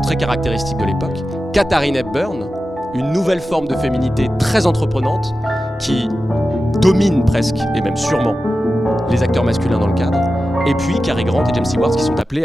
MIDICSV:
0, 0, Header, 1, 2, 480
1, 0, Start_track
1, 0, Tempo, 974026
1, 391, Time_signature, 3, 2, 24, 8
1, 1833, Tempo, 892857
1, 2313, Tempo, 849858
1, 4713, Tempo, 824176
1, 6664, End_track
2, 0, Start_track
2, 0, Title_t, "Grand piano"
2, 0, Program_c, 0, 0
2, 0, Note_on_c, 0, 37, 47
2, 0, Note_on_c, 0, 80, 52
2, 22, Control_c, 0, 64, 127
2, 37, Note_on_c, 0, 71, 39
2, 107, Note_off_c, 0, 80, 0
2, 150, Note_on_c, 0, 64, 37
2, 220, Note_off_c, 0, 71, 0
2, 267, Note_on_c, 0, 80, 36
2, 342, Note_off_c, 0, 64, 0
2, 384, Note_off_c, 0, 37, 0
2, 389, Note_on_c, 0, 81, 51
2, 391, Note_off_c, 0, 80, 0
2, 394, Note_on_c, 0, 42, 43
2, 401, Control_c, 0, 64, 0
2, 508, Control_c, 0, 64, 127
2, 526, Note_on_c, 0, 71, 33
2, 592, Note_off_c, 0, 81, 0
2, 650, Note_on_c, 0, 64, 34
2, 720, Note_off_c, 0, 71, 0
2, 778, Note_on_c, 0, 81, 36
2, 841, Note_off_c, 0, 64, 0
2, 895, Note_on_c, 0, 64, 34
2, 896, Note_on_c, 0, 63, 28
2, 961, Note_off_c, 0, 81, 0
2, 1008, Note_off_c, 0, 63, 0
2, 1019, Note_on_c, 0, 81, 34
2, 1077, Note_off_c, 0, 64, 0
2, 1126, Note_on_c, 0, 71, 35
2, 1197, Note_off_c, 0, 81, 0
2, 1247, Note_on_c, 0, 76, 35
2, 1310, Note_off_c, 0, 71, 0
2, 1363, Note_on_c, 0, 81, 38
2, 1431, Note_off_c, 0, 76, 0
2, 1483, Note_on_c, 0, 76, 36
2, 1551, Note_off_c, 0, 81, 0
2, 1603, Note_on_c, 0, 71, 35
2, 1674, Note_off_c, 0, 76, 0
2, 1714, Note_on_c, 0, 64, 31
2, 1790, Note_off_c, 0, 71, 0
2, 1814, Note_off_c, 0, 42, 0
2, 1828, Note_on_c, 0, 38, 51
2, 1829, Note_on_c, 0, 76, 48
2, 1831, Note_off_c, 0, 64, 0
2, 1842, Control_c, 0, 64, 0
2, 1932, Control_c, 0, 64, 127
2, 1953, Note_on_c, 0, 45, 35
2, 2075, Note_on_c, 0, 65, 43
2, 2076, Note_on_c, 0, 57, 38
2, 2147, Note_off_c, 0, 45, 0
2, 2217, Note_off_c, 0, 76, 0
2, 2266, Note_off_c, 0, 57, 0
2, 2303, Note_on_c, 0, 45, 39
2, 2458, Note_off_c, 0, 65, 0
2, 2548, Note_on_c, 0, 81, 57
2, 2693, Note_off_c, 0, 45, 0
2, 2769, Note_off_c, 0, 81, 0
2, 2777, Note_on_c, 0, 81, 36
2, 2780, Note_on_c, 0, 76, 49
2, 2792, Note_on_c, 0, 89, 37
2, 2813, Note_on_c, 0, 93, 36
2, 3030, Note_on_c, 0, 65, 45
2, 3032, Note_on_c, 0, 57, 40
2, 3153, Note_on_c, 0, 45, 38
2, 3171, Note_off_c, 0, 76, 0
2, 3225, Note_off_c, 0, 57, 0
2, 3243, Note_off_c, 0, 81, 0
2, 3249, Note_off_c, 0, 38, 0
2, 3251, Note_off_c, 0, 89, 0
2, 3261, Note_off_c, 0, 93, 0
2, 3266, Note_on_c, 0, 39, 51
2, 3269, Note_on_c, 0, 74, 46
2, 3272, Note_off_c, 0, 65, 0
2, 3273, Note_off_c, 0, 45, 0
2, 3285, Control_c, 0, 64, 0
2, 3365, Control_c, 0, 64, 127
2, 3399, Note_on_c, 0, 46, 38
2, 3515, Note_on_c, 0, 69, 45
2, 3519, Note_on_c, 0, 57, 42
2, 3585, Note_off_c, 0, 46, 0
2, 3627, Note_on_c, 0, 62, 41
2, 3651, Note_off_c, 0, 74, 0
2, 3705, Note_off_c, 0, 57, 0
2, 3757, Note_on_c, 0, 46, 43
2, 3820, Note_off_c, 0, 62, 0
2, 3877, Note_on_c, 0, 62, 39
2, 3895, Note_off_c, 0, 69, 0
2, 4000, Note_on_c, 0, 79, 61
2, 4068, Note_off_c, 0, 62, 0
2, 4122, Note_on_c, 0, 62, 42
2, 4142, Note_off_c, 0, 46, 0
2, 4244, Note_on_c, 0, 74, 52
2, 4247, Note_on_c, 0, 81, 38
2, 4264, Note_on_c, 0, 86, 37
2, 4283, Note_on_c, 0, 93, 38
2, 4313, Note_off_c, 0, 62, 0
2, 4370, Note_on_c, 0, 62, 46
2, 4386, Note_off_c, 0, 79, 0
2, 4474, Note_on_c, 0, 57, 45
2, 4478, Note_on_c, 0, 69, 47
2, 4554, Note_off_c, 0, 62, 0
2, 4589, Note_on_c, 0, 46, 39
2, 4622, Note_off_c, 0, 74, 0
2, 4664, Note_off_c, 0, 57, 0
2, 4685, Note_off_c, 0, 39, 0
2, 4695, Note_off_c, 0, 81, 0
2, 4703, Note_off_c, 0, 86, 0
2, 4707, Note_on_c, 0, 34, 57
2, 4709, Note_off_c, 0, 46, 0
2, 4711, Note_on_c, 0, 73, 53
2, 4712, Note_off_c, 0, 69, 0
2, 4712, Note_off_c, 0, 93, 0
2, 4721, Control_c, 0, 64, 0
2, 4818, Control_c, 0, 64, 127
2, 4838, Note_on_c, 0, 41, 41
2, 4961, Note_on_c, 0, 58, 42
2, 4962, Note_on_c, 0, 72, 48
2, 5028, Note_off_c, 0, 41, 0
2, 5069, Note_on_c, 0, 61, 44
2, 5097, Note_off_c, 0, 73, 0
2, 5150, Note_off_c, 0, 58, 0
2, 5204, Note_on_c, 0, 41, 47
2, 5265, Note_off_c, 0, 61, 0
2, 5325, Note_on_c, 0, 61, 45
2, 5344, Note_off_c, 0, 72, 0
2, 5449, Note_on_c, 0, 77, 69
2, 5513, Note_off_c, 0, 61, 0
2, 5573, Note_on_c, 0, 61, 43
2, 5585, Note_off_c, 0, 41, 0
2, 5690, Note_on_c, 0, 82, 40
2, 5695, Note_on_c, 0, 73, 53
2, 5709, Note_on_c, 0, 85, 40
2, 5729, Note_on_c, 0, 96, 40
2, 5756, Note_off_c, 0, 61, 0
2, 5810, Note_on_c, 0, 61, 51
2, 5826, Note_off_c, 0, 77, 0
2, 5920, Note_on_c, 0, 58, 47
2, 5923, Note_on_c, 0, 72, 49
2, 5996, Note_off_c, 0, 61, 0
2, 6049, Note_on_c, 0, 41, 48
2, 6071, Note_off_c, 0, 73, 0
2, 6111, Note_off_c, 0, 58, 0
2, 6132, Note_off_c, 0, 34, 0
2, 6141, Note_off_c, 0, 82, 0
2, 6151, Note_off_c, 0, 85, 0
2, 6161, Note_off_c, 0, 72, 0
2, 6161, Note_off_c, 0, 96, 0
2, 6163, Note_off_c, 0, 41, 0
2, 6166, Control_c, 0, 64, 0
2, 6178, Note_on_c, 0, 75, 55
2, 6179, Note_on_c, 0, 35, 63
2, 6264, Control_c, 0, 64, 127
2, 6296, Note_on_c, 0, 42, 44
2, 6408, Note_on_c, 0, 58, 45
2, 6408, Note_on_c, 0, 70, 49
2, 6476, Note_off_c, 0, 42, 0
2, 6529, Note_on_c, 0, 63, 50
2, 6547, Note_off_c, 0, 75, 0
2, 6590, Note_off_c, 0, 58, 0
2, 6643, Note_on_c, 0, 42, 53
2, 6664, Note_off_c, 0, 35, 0
2, 6664, Note_off_c, 0, 42, 0
2, 6664, Note_off_c, 0, 63, 0
2, 6664, Note_off_c, 0, 70, 0
2, 6664, End_track
0, 0, End_of_file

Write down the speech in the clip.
très caractéristiques de l'époque. Katharine Hepburn, une nouvelle forme de féminité très entreprenante qui domine presque, et même sûrement, les acteurs masculins dans le cadre. Et puis Cary Grant et James Stewart qui sont appelés